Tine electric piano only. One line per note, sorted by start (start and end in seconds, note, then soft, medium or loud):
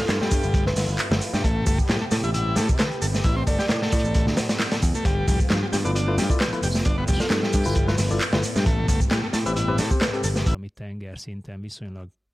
5.85 5.96 E4 medium
5.85 5.95 F4 medium
5.85 5.95 A4 medium
5.85 5.96 B4 medium
6.08 6.14 E4 loud
6.08 6.14 F4 medium
6.08 6.14 A4 medium
6.08 6.14 B4 loud
6.30 6.41 E4 medium
6.30 6.41 F4 medium
6.30 6.41 A4 medium
6.30 6.41 D5 medium
6.53 6.59 E4 medium
6.53 6.59 F4 medium
6.53 6.59 A4 medium
6.53 6.59 B4 medium
7.66 7.76 E4 medium
7.66 7.76 F4 medium
7.66 7.76 A4 medium
7.66 7.76 B4 medium
7.88 7.95 E4 loud
7.88 7.95 F4 medium
7.88 7.95 A4 medium
7.88 7.95 B4 loud
8.11 8.21 E4 medium
8.11 8.21 F4 medium
8.11 8.21 A4 medium
8.11 8.21 D5 medium
8.33 8.40 E4 medium
8.33 8.40 F4 medium
8.33 8.40 A4 medium
8.33 8.40 B4 medium
9.46 9.56 C4 medium
9.46 9.56 G4 medium
9.46 9.56 B4 medium
9.68 9.75 C4 loud
9.68 9.75 G4 medium
9.68 9.75 B4 loud
9.91 10.01 C4 medium
9.91 10.01 G4 medium
9.91 10.01 C5 medium
10.13 10.20 C4 medium
10.13 10.20 G4 medium
10.13 10.20 A4 medium